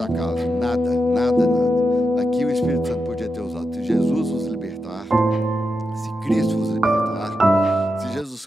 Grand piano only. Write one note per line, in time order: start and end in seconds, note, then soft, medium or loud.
0.00 0.14 E3 soft
0.00 0.14 A3 soft
0.00 0.14 E4 soft
0.09 1.33 E2 soft
1.37 2.60 E3 soft
1.37 2.60 A3 soft
1.37 2.61 B3 soft
2.62 3.85 E2 soft
3.90 5.08 E3 soft
3.90 5.09 G#3 soft
3.90 5.08 B3 soft
5.11 6.25 A2 soft
5.11 6.81 C5 medium
5.11 6.81 A5 medium
5.11 6.85 C6 medium
6.29 7.38 E3 soft
6.29 7.38 A3 soft
6.29 7.39 C4 soft
6.83 7.37 D5 medium
6.83 7.40 D6 medium
7.40 8.22 G2 soft
7.40 8.22 E5 medium
7.40 8.22 B5 medium
7.40 8.22 E6 medium